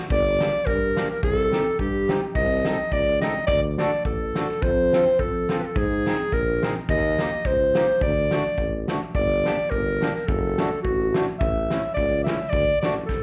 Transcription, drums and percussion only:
0.10 kick medium
0.40 snare medium
0.67 kick medium
0.97 snare medium
1.23 kick medium
1.52 snare medium
1.79 kick soft
2.09 snare loud
2.35 kick medium
2.65 snare medium
2.92 kick medium
3.21 snare medium
3.48 kick medium
3.78 snare medium
4.05 kick medium
4.35 snare medium
4.49 snare soft
4.62 kick medium
4.93 snare medium
5.19 kick soft
5.49 snare medium
5.76 kick medium
6.06 snare medium
6.32 kick medium
6.63 snare medium
6.89 kick medium
7.19 snare medium
7.45 kick medium
7.75 snare medium
8.01 kick medium
8.31 snare medium
8.58 kick soft
8.88 snare medium
9.15 kick medium
9.45 snare medium
9.72 kick soft
10.02 snare medium
10.16 snare soft
10.28 kick medium
10.58 snare medium
10.85 kick soft
11.14 snare medium
11.41 kick medium
11.71 snare medium
11.97 kick soft
12.26 snare medium
12.40 snare soft
12.53 kick medium
12.83 snare medium
13.09 kick soft
13.09 snare soft

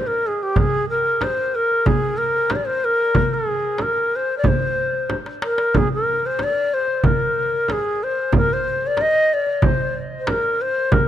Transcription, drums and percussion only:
0.56 frame drum medium
0.56 darbuka dum medium
1.21 darbuka tek medium
1.21 frame drum medium
1.38 darbuka ka soft
1.72 darbuka ka soft
1.86 darbuka dum medium
1.86 frame drum medium
2.50 darbuka tek medium
2.50 frame drum medium
3.15 frame drum medium
3.15 darbuka dum medium
3.31 darbuka ka soft
3.47 darbuka ka soft
3.78 darbuka tek medium
3.78 frame drum medium
3.97 darbuka ka soft
4.12 darbuka ka soft
4.44 darbuka dum medium
4.44 frame drum medium
4.77 darbuka ka soft
5.10 darbuka tek medium
5.10 frame drum medium
5.26 darbuka ka medium
5.42 darbuka tek medium
5.58 darbuka ka medium
5.74 frame drum loud
5.74 darbuka dum medium
6.39 darbuka tek medium
6.39 frame drum medium
6.55 darbuka ka soft
6.88 darbuka ka soft
7.04 darbuka dum medium
7.04 frame drum loud
7.68 darbuka tek medium
7.68 frame drum medium
8.33 darbuka dum medium
8.33 frame drum loud
8.97 darbuka tek medium
8.97 frame drum medium
9.15 darbuka ka soft
9.46 darbuka ka soft
9.62 darbuka dum medium
9.62 frame drum loud
10.27 darbuka tek medium
10.27 frame drum medium
10.92 darbuka dum medium
10.92 frame drum loud

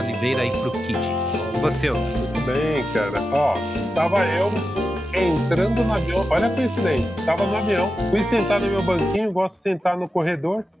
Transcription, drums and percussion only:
0.13 high bongo medium
0.13 high conga soft
0.13 long guiro medium
0.13 claves medium
0.13 maracas medium
0.34 high bongo soft
0.34 high conga soft
0.34 maracas soft
0.54 high bongo medium
0.54 low bongo medium
0.54 high conga medium
0.54 short guiro medium
0.54 claves medium
0.54 maracas soft
0.74 high bongo soft
0.74 high conga medium
0.74 short guiro medium
0.74 maracas medium
0.94 high bongo medium
0.94 high conga soft
0.94 long guiro medium
0.94 maracas medium
1.14 high conga soft
1.14 maracas soft
1.34 high bongo medium
1.34 high conga medium
1.34 short guiro medium
1.34 claves medium
1.34 maracas soft
1.54 high conga soft
1.54 short guiro medium
1.54 maracas medium
1.74 high bongo medium
1.74 high conga soft
1.74 long guiro medium
1.74 maracas medium
1.95 high conga soft
1.95 claves medium
1.95 maracas soft
2.14 high bongo medium
2.14 low bongo medium
2.14 high conga medium
2.14 short guiro medium
2.14 maracas soft
2.35 high conga medium
2.35 short guiro medium
2.35 maracas medium
2.55 high bongo medium
2.55 high conga soft
2.55 long guiro medium
2.55 claves medium
2.55 maracas medium
2.75 high bongo soft
2.75 high conga soft
2.75 maracas soft
2.95 high bongo medium
2.95 high conga medium
2.95 short guiro medium
2.95 maracas soft
3.15 short guiro medium
3.15 maracas medium
3.35 high bongo medium
3.35 high conga soft
3.35 long guiro medium
3.35 claves medium
3.35 maracas medium
3.55 high bongo soft
3.55 high conga soft
3.55 maracas soft
3.75 high bongo medium
3.75 low bongo medium
3.75 high conga medium
3.75 short guiro medium
3.75 claves medium
3.75 maracas soft
3.95 high bongo soft
3.95 high conga medium
3.95 short guiro medium
3.95 maracas medium
4.16 high bongo medium
4.16 high conga soft
4.16 long guiro medium
4.16 maracas medium
4.36 high conga soft
4.36 maracas soft
4.56 high bongo medium
4.56 high conga medium
4.56 short guiro medium
4.56 claves medium
4.56 maracas soft
4.76 high conga soft
4.76 short guiro medium
4.76 maracas medium
4.96 high bongo medium
4.96 high conga soft
4.96 long guiro medium
4.96 maracas medium
5.16 high conga soft
5.16 claves medium
5.16 maracas soft
5.36 high bongo medium
5.36 low bongo medium
5.36 high conga medium
5.36 short guiro medium
5.36 maracas soft
5.56 high conga medium
5.56 short guiro medium
5.56 maracas medium
5.77 high bongo medium
5.77 long guiro medium
5.77 claves medium
5.77 maracas medium
5.97 high bongo soft
5.97 high conga soft
5.97 maracas soft
6.17 high bongo medium
6.17 high conga medium
6.17 short guiro medium
6.17 maracas soft
6.37 short guiro medium
6.37 maracas medium
6.57 high bongo medium
6.57 high conga soft
6.57 long guiro medium
6.57 claves medium
6.57 maracas medium
6.77 high bongo medium
6.77 high conga soft
6.77 maracas soft
6.91 high bongo medium
6.97 high conga medium
6.97 short guiro medium
6.97 claves medium
6.97 maracas soft
7.04 low bongo medium
7.17 low bongo medium
7.17 high conga medium
7.17 short guiro medium
7.17 maracas medium
7.38 high bongo medium
7.38 high conga soft
7.38 long guiro medium
7.38 maracas medium
7.58 high bongo soft
7.58 high conga soft
7.58 maracas soft
7.78 high bongo medium
7.78 high conga medium
7.78 short guiro medium
7.78 claves medium
7.78 maracas medium
7.98 high bongo soft
7.98 high conga soft
7.98 short guiro medium
7.98 maracas soft
8.17 high bongo medium
8.17 high conga soft
8.17 long guiro medium
8.17 maracas medium
8.38 high bongo soft
8.38 high conga soft
8.38 claves medium
8.38 maracas soft
8.58 high bongo soft
8.58 low bongo medium
8.58 high conga medium
8.58 short guiro medium
8.58 maracas medium
8.79 high conga medium
8.79 short guiro medium
8.79 maracas soft
8.99 high bongo medium
8.99 high conga soft
8.99 long guiro medium
8.99 claves medium
8.99 maracas medium

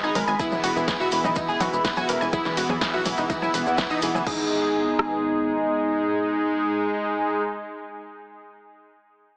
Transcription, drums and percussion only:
0.03 maracas soft
0.15 open hi-hat loud
0.15 low conga loud
0.15 maracas medium
0.27 maracas soft
0.39 kick loud
0.39 ride medium
0.39 maracas medium
0.52 low conga loud
0.52 maracas soft
0.64 open hi-hat loud
0.64 maracas medium
0.77 maracas soft
0.88 kick loud
0.88 snare loud
0.88 ride medium
0.88 low conga loud
0.88 maracas medium
1.01 maracas soft
1.12 open hi-hat loud
1.12 maracas medium
1.24 low conga loud
1.24 maracas soft
1.35 kick loud
1.35 ride medium
1.35 maracas medium
1.49 maracas soft
1.60 snare soft
1.60 open hi-hat loud
1.60 low conga medium
1.60 maracas loud
1.73 maracas soft
1.85 kick loud
1.85 snare loud
1.85 ride medium
1.85 maracas soft
1.97 low conga loud
1.97 maracas soft
2.09 open hi-hat loud
2.09 maracas medium
2.21 maracas soft
2.33 kick loud
2.33 ride medium
2.33 low conga medium
2.33 maracas soft
2.45 snare soft
2.45 maracas soft
2.57 open hi-hat loud
2.57 maracas loud
2.69 low conga loud
2.69 maracas soft
2.81 kick loud
2.81 snare loud
2.81 ride medium
2.81 maracas medium
2.93 maracas soft
3.05 open hi-hat loud
3.05 low conga medium
3.05 maracas medium
3.17 maracas soft
3.30 kick loud
3.30 ride medium
3.30 maracas medium
3.42 low conga medium
3.42 maracas soft
3.54 open hi-hat loud
3.54 maracas medium
3.66 maracas soft
3.78 kick loud
3.78 snare loud
3.78 ride medium
3.78 low conga medium
3.78 maracas soft
3.90 maracas soft
4.02 open hi-hat loud
4.02 maracas loud
4.15 low conga loud
4.15 maracas soft
4.27 kick loud
4.27 crash medium
4.99 cross-stick medium

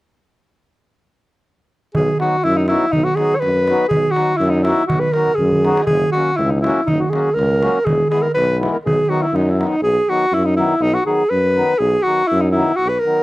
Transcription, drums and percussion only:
1.95 darbuka dum medium
2.08 darbuka tek soft
2.20 darbuka tek medium
2.32 darbuka tek soft
2.44 darbuka tek soft
2.68 darbuka tek medium
2.93 darbuka dum medium
3.06 darbuka tek soft
3.17 darbuka tek medium
3.32 darbuka tek soft
3.42 darbuka tek soft
3.57 darbuka tek soft
3.68 darbuka tek medium
3.91 darbuka dum medium
4.05 darbuka tek soft
4.16 darbuka tek medium
4.30 darbuka tek soft
4.41 darbuka tek soft
4.54 darbuka tek soft
4.65 darbuka tek medium
4.90 darbuka dum medium
5.02 darbuka tek soft
5.14 darbuka tek medium
5.28 darbuka dum soft
5.38 darbuka dum soft
5.52 darbuka dum soft
5.65 darbuka tek medium
5.77 darbuka tek medium
5.87 darbuka dum medium
6.02 darbuka tek soft
6.15 darbuka tek medium
6.27 darbuka tek soft
6.38 darbuka tek soft
6.53 darbuka tek soft
6.64 darbuka tek medium
6.88 darbuka dum medium
7.02 darbuka tek soft
7.13 darbuka tek medium
7.26 darbuka tek soft
7.39 darbuka tek medium
7.52 darbuka tek soft
7.63 darbuka tek medium
7.87 darbuka dum medium
8.01 darbuka tek soft
8.12 darbuka tek medium
8.25 darbuka tek soft
8.38 darbuka tek medium
8.51 darbuka tek soft
8.63 darbuka tek medium
8.87 darbuka dum medium
9.00 darbuka tek soft
9.24 darbuka tek soft
9.36 darbuka tek soft
9.61 darbuka tek medium

